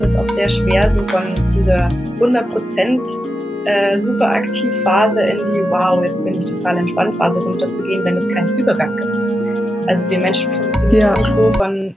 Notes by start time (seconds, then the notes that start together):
Already playing: A#3 A#4 D#5 G#5
0.02 A#1, shaker
0.17 shaker
0.29 open hi-hat, low woodblock
0.44 A#1, shaker
0.56 G#3, shaker
0.71 darbuka ka, low woodblock, shaker
0.82 F1 F4, open hi-hat
0.98 darbuka ka, darbuka tek, shaker
1.09 clap, shaker
1.25 F3, darbuka ka, shaker
1.36 A#1 F4, open hi-hat, darbuka tek
1.52 shaker
1.63 F4, shaker
1.78 A#1 C4, darbuka ka, darbuka tek, shaker
1.90 D#4, open hi-hat, darbuka dum
2.05 A#3, shaker
2.17 A#3 G#4, shaker
2.26 F4
2.32 G#4, shaker
2.42 F4 G#4
2.59 shaker
2.70 A#3, shaker
2.85 shaker
2.97 F#4 A#4
3.12 shaker
3.24 C#4 G#4, shaker
3.39 F4, shaker
3.51 G#4
3.66 A#3, shaker
3.77 C#4, shaker
3.93 G#3, shaker
4.04 A#4
4.10 C#4
4.19 A#3, shaker
4.31 C5, shaker
4.47 shaker
4.74 shaker
4.85 G#3, shaker
5.00 shaker
5.12 F4 A#4
5.27 shaker
5.38 C#5, shaker
5.53 F3, shaker
5.65 A#3
5.81 shaker
5.92 C#4, shaker
6.07 A#4, shaker
6.19 D#4
6.34 shaker
6.45 A#3 G#4, shaker
6.61 G#4, shaker
6.71 F4 G#4
6.87 shaker
6.95 A#4
6.99 A#3, shaker
7.14 shaker
7.26 F#4 A#4
7.41 shaker
7.53 C4 G#4 G#5, shaker
7.67 F4 D#5, shaker
7.79 G#4 A#4
7.94 A#3, shaker
8.06 C4, shaker
8.21 G#3, shaker
8.33 C5
8.47 A#3, shaker
8.59 A#4, shaker
8.75 shaker
9.02 shaker
9.13 G#3, shaker
9.29 shaker
9.40 F4
9.55 shaker
9.67 shaker
9.82 F3, shaker
9.93 G#4 C5
10.09 shaker
10.21 C4, shaker
10.36 shaker
10.48 C4
10.63 A#3, shaker
10.73 A#1 A#3 C#5, kick, low woodblock, shaker
10.89 G#4, shaker
10.94 F4
11.01 G#4, open hi-hat
11.16 A#1 G#3, low woodblock, shaker
11.28 C#4, shaker
11.43 G#3, darbuka ka, shaker
11.54 F1 F4, kick, open hi-hat, low woodblock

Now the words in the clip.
das auch sehr schwer, so von dieser 100 Prozent äh, super aktiv Phase in die Wow, jetzt bin ich total entspannt Phase runterzugehen, wenn es keinen Übergang gibt. Also wir Menschen funktionieren ja. nicht so von